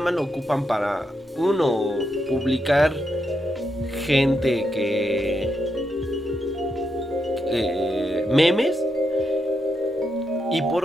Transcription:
0.00 1.28 D4 medium
0.00 1.29 E4 soft
0.00 1.29 F#4 soft
0.00 0.71 A4 medium
0.00 0.75 C5 medium
1.36 2.42 C#4 medium
1.36 1.49 G#4 medium
1.50 1.52 F4 medium
1.54 1.83 F4 soft
1.63 1.90 G4 medium
1.71 1.89 G#4 soft
1.89 2.19 F4 soft
1.89 2.07 G#4 medium
2.08 2.37 G#4 soft
2.17 2.72 C#5 medium
2.26 2.56 F4 soft
2.45 2.75 G#4 soft
2.62 2.93 F4 soft
2.72 3.00 A#4 medium
2.81 3.11 G#4 soft
3.00 3.30 F4 soft
3.00 3.29 C5 medium
3.18 3.48 G#4 soft
3.28 3.56 D#5 medium
3.37 3.56 F4 soft
3.55 4.62 A#3 medium
3.55 3.83 C#5 medium
3.74 4.03 F4 soft
3.84 4.11 A#4 medium
3.94 4.22 G#4 soft
4.11 4.40 F4 soft
4.11 4.38 C5 medium
4.29 4.58 G#4 soft
4.38 4.65 C#5 medium
4.47 4.76 F4 soft
4.65 4.94 G#4 soft
4.65 4.78 A#4 medium
4.79 5.11 F4 soft
4.79 4.93 C5 medium
4.90 5.46 C#5 medium
5.01 5.30 G#4 soft
5.19 5.49 F4 medium
5.38 5.46 G#4 soft
5.47 5.74 G#4 medium
5.56 5.74 F4 soft
5.75 6.79 C#4 medium
5.75 5.88 A#4 medium
5.90 6.02 G4 medium
5.94 6.22 F4 soft
6.03 6.11 G#4 medium
6.12 6.40 G#4 soft
6.29 6.57 F4 soft
6.29 6.55 A#4 medium
6.46 6.75 G#4 soft
6.55 7.09 F5 medium
6.65 6.93 F4 soft
6.83 7.11 G#4 soft
7.02 7.30 F4 medium
7.11 7.37 C5 medium
7.21 7.48 G#4 soft
7.38 7.66 F4 soft
7.38 7.51 C#5 medium
7.53 7.83 G#4 soft
7.53 7.65 D#5 medium
7.64 7.90 F5 medium
7.72 7.90 F4 soft
7.90 8.92 D#4 medium
7.90 8.03 D#5 medium
8.03 8.34 G4 soft
8.03 8.16 C#5 medium
8.16 8.24 C5 medium
8.25 8.52 C5 soft
8.42 8.70 G4 soft
8.42 8.68 C#5 medium
8.60 8.88 C5 soft
8.68 8.95 D#5 medium
8.77 9.06 G4 soft
8.95 9.22 C5 medium
9.13 9.42 G4 medium
9.21 9.75 D#5 medium
9.30 9.59 C5 soft
9.48 9.77 G4 medium
9.66 9.95 C5 soft
9.75 10.02 A#4 medium
9.84 10.02 G4 medium
10.02 10.78 A#3 medium
10.02 10.28 C#5 medium
10.19 10.47 G#4 soft
10.27 10.41 D#5 medium
10.35 10.64 F4 soft
10.40 10.54 G5 medium
10.53 10.78 G#4 medium
10.53 10.67 F5 loud
10.67 10.78 G5 medium
10.72 10.78 F4 soft

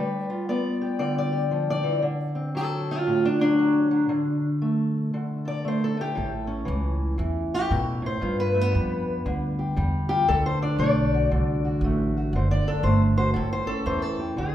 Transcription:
0.00 2.01 G3 medium
0.00 0.29 D4 soft
0.00 0.48 B4 medium
0.30 2.02 F4 soft
0.49 1.51 B3 medium
0.49 0.98 D5 loud
0.81 1.31 G4 medium
0.99 2.01 D3 medium
0.99 1.17 D5 loud
1.18 1.69 D5 medium
1.32 2.01 G4 soft
1.51 1.83 F3 medium
1.70 1.98 D5 loud
1.83 2.03 E3 medium
2.02 4.07 D3 medium
2.35 3.24 C4 soft
2.55 3.38 F#3 medium
2.55 2.90 A4 loud
2.91 3.25 F4 loud
3.07 4.08 A2 medium
3.25 3.40 D4 loud
3.39 3.58 F#3 soft
3.39 4.45 D4 loud
3.59 3.90 F#3 medium
3.91 4.08 F#3 medium
4.09 5.12 D3 medium
4.62 5.64 A3 medium
5.14 6.14 D3 medium
5.45 5.82 A4 soft
5.45 5.65 D5 loud
5.65 5.96 A3 medium
5.65 5.84 C5 medium
5.84 6.00 A4 medium
5.97 6.47 A3 soft
5.97 6.28 G4 loud
6.15 6.67 A1 medium
6.15 8.01 A2 medium
6.15 7.70 A4 medium
6.47 8.19 C#4 soft
6.65 7.18 C#2 loud
6.65 7.17 E3 medium
7.18 7.69 E2 medium
7.18 7.69 E3 medium
7.54 7.71 G4 loud
7.69 8.21 A2 medium
7.69 8.03 B2 medium
7.69 8.06 A4 loud
8.02 8.21 A2 medium
8.06 8.39 C5 loud
8.21 10.25 G2 medium
8.21 8.72 G2 medium
8.21 10.08 F4 medium
8.40 9.42 B4 loud
8.54 8.61 A3 soft
8.61 10.26 B3 soft
8.71 9.24 F2 medium
8.71 9.75 G3 medium
9.26 9.75 D2 medium
9.26 10.26 D3 medium
9.59 10.08 G4 soft
9.76 10.27 E2 loud
9.76 10.25 G3 medium
10.09 10.26 F4 soft
10.09 10.27 G4 loud
10.28 10.78 D2 loud
10.28 11.30 D3 medium
10.28 10.45 A4 loud
10.46 10.62 C5 loud
10.62 12.31 D4 medium
10.62 10.78 D5 loud
10.78 11.28 B1 loud
10.78 11.84 A3 medium
10.78 11.81 D5 loud
11.14 11.64 F#4 medium
11.31 11.80 C2 medium
11.31 12.31 D3 medium
11.65 12.15 F#4 soft
11.81 12.31 A1 loud
11.81 12.86 A3 medium
12.17 12.32 F#4 soft
12.33 12.62 F#1 medium
12.33 13.34 D3 medium
12.33 12.51 C5 medium
12.51 12.67 D5 loud
12.67 13.34 D4 soft
12.67 12.84 A4 loud
12.83 13.33 G1 loud
12.83 13.33 A3 medium
12.83 13.01 C5 medium
13.18 13.34 F#4 medium
13.18 13.33 C5 loud
13.34 13.85 A1 medium
13.34 14.35 A2 medium
13.34 13.51 A4 loud
13.53 13.69 C5 loud
13.67 14.35 C#4 medium
13.67 14.01 A4 loud
13.86 14.35 E2 loud
13.86 14.37 E3 medium
13.86 14.02 C5 loud
14.02 14.36 A4 loud
14.19 14.35 G4 medium
14.37 14.55 D2 medium
14.37 14.55 D3 medium
14.37 14.55 G#4 loud

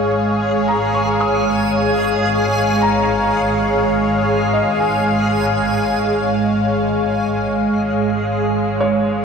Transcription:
0.00 9.24 G#1 medium
0.00 9.24 G#3 medium
0.00 9.24 G#4 medium
0.00 9.24 C#5 medium
0.00 9.24 F5 medium
0.00 9.24 F5 soft
0.00 9.24 G#5 medium
0.68 1.81 A#5 medium
0.94 2.05 C#6 soft
1.21 2.29 D#6 soft
2.82 3.95 A#5 medium
4.53 5.66 D#5 medium
4.80 5.90 G#5 soft
8.80 9.24 C#5 medium

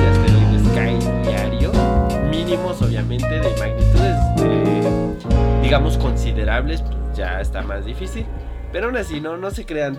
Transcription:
0.00 0.27 F#1 medium
0.00 0.57 F3 medium
0.00 0.57 A#3 medium
0.00 0.57 D#4 medium
0.00 0.57 G#4 medium
0.00 0.29 A#4 medium
0.00 0.58 C#5 medium
0.15 ride soft
0.27 0.63 G#1 medium
0.27 hi-hat pedal medium
0.27 ride medium
0.64 1.69 A#1 medium
0.64 1.66 F#3 medium
0.64 1.66 B3 medium
0.64 1.66 F4 medium
0.64 1.66 A#4 medium
0.64 open hi-hat soft
1.00 closed hi-hat soft
1.06 1.26 D#5 medium
1.23 1.72 C#5 medium
1.23 open hi-hat soft
1.37 closed hi-hat medium
1.60 kick soft
1.60 open hi-hat soft
1.73 2.78 A#1 medium
1.73 2.74 G#3 medium
1.73 2.75 C#4 medium
1.73 2.75 F#4 medium
1.73 2.75 B4 medium
1.73 snare soft
1.73 open hi-hat soft
1.78 2.10 F5 medium
1.96 kick medium
2.10 closed hi-hat medium
2.14 2.46 D#5 medium
2.33 open hi-hat soft
2.46 open hi-hat soft
2.51 2.71 C#5 medium
2.81 3.76 A#1 medium
2.81 open hi-hat soft
3.19 3.44 D#5 medium
3.19 closed hi-hat soft
3.40 3.42 C5 medium
3.40 open hi-hat soft
3.45 3.93 C#5 medium
3.56 closed hi-hat soft
3.80 3.94 G#1 medium
3.80 open hi-hat soft
3.95 5.08 A#1 medium
3.95 snare soft
3.95 open hi-hat soft
4.00 4.36 F5 medium
4.21 kick medium
4.36 4.61 E3 medium
4.36 4.62 A3 medium
4.36 4.62 D4 medium
4.36 4.63 G4 medium
4.36 closed hi-hat soft
4.41 4.81 D#5 medium
4.64 5.06 F3 medium
4.64 5.06 A#3 medium
4.64 5.06 D#4 medium
4.64 5.07 G#4 medium
4.64 open hi-hat soft
4.82 5.03 C#5 medium
4.82 open hi-hat soft
5.11 muted upright bass stroke soft
5.24 9.10 A#2 medium
5.24 9.12 A#3 medium
5.30 9.11 A#1 medium
5.30 9.16 C#4 medium
5.30 9.19 F4 medium
5.30 kick medium
5.30 crash medium
5.36 9.21 G#4 medium
5.63 cymbal swell soft

